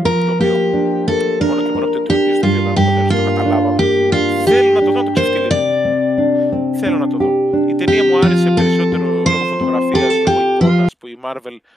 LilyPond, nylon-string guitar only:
\new Staff \with { instrumentName = "Nylon-string guitar" } { \time 4/4 \key f \major \tempo 4 = 88 f8 bes8 d'8 bes8 d'8 bes'8 d'8 g,8 | g,8 bes8 d'8 bes8 d'8 g'8 d'8 bes8 | c8 c'8 d'8 c'8 d'8 g'8 d'8 c'8 | f8 c'8 a'8 f'8 c'8 g'16 a'16 f'8 f8 | }